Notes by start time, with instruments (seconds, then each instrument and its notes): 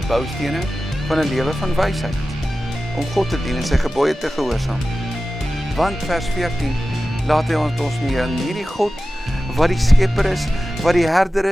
0.02 picked electric bass D1, distorted electric guitar D2, lead electric guitar G5, kick, ride
0.32 lead electric guitar F5, ride
0.62 picked electric bass G1, distorted electric guitar G2, lead electric guitar D5, kick, ride
0.92 picked electric bass D1, distorted electric guitar D2, lead electric guitar D5, kick, ride
1.23 snare, ride
1.53 ride
1.81 picked electric bass D#1, distorted electric guitar D#2, kick, ride
2.11 picked electric bass D1, distorted electric guitar D2, kick, ride
2.43 picked electric bass A#1, distorted electric guitar A#2, lead electric guitar G5, kick, ride
2.72 lead electric guitar F5, ride
3.02 lead electric guitar D5, ride
3.31 picked electric bass E2, distorted electric guitar E3, lead electric guitar D5, kick, ride
3.61 snare, ride
3.92 ride
4.21 ride
4.51 picked electric bass C2, distorted electric guitar C3, kick, ride
4.81 picked electric bass A#1, distorted electric guitar A#2, kick, ride
4.85 lead electric guitar G5
5.11 lead electric guitar F5, ride
5.41 picked electric bass D2, distorted electric guitar D3, kick, ride
5.46 lead electric guitar G5
5.71 picked electric bass A#1, distorted electric guitar A#2, kick, ride
5.75 lead electric guitar F5
6.00 snare, ride
6.31 ride
6.48 snare
6.59 picked electric bass A#1, distorted electric guitar A#2, lead electric guitar A5, kick, ride
6.89 picked electric bass A#1, distorted electric guitar A#2, snare
7.04 floor tom
7.19 picked electric bass A#1, distorted electric guitar A#2, lead electric guitar G5, kick, ride
7.49 lead electric guitar F5, ride
7.78 ride
8.07 picked electric bass E2, distorted electric guitar E3, lead electric guitar A#5, kick, ride
8.38 snare, ride
8.69 ride
8.98 lead electric guitar A5, ride
9.26 picked electric bass C2, distorted electric guitar C3, kick, ride
9.57 picked electric bass A#1, distorted electric guitar A#2, lead electric guitar G5, kick, ride
9.88 lead electric guitar F5, ride
10.16 picked electric bass D2, distorted electric guitar D3, kick, ride
10.46 picked electric bass A#1, distorted electric guitar A#2, lead electric guitar F5, kick, ride
10.77 snare, ride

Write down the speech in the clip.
boustene van 'n lewe van wysheid om God te dien en sy gebooie te gehoorsaam. Want vers 14 laat hy ons ons mee in hierdie God wat die skepper is, wat die herder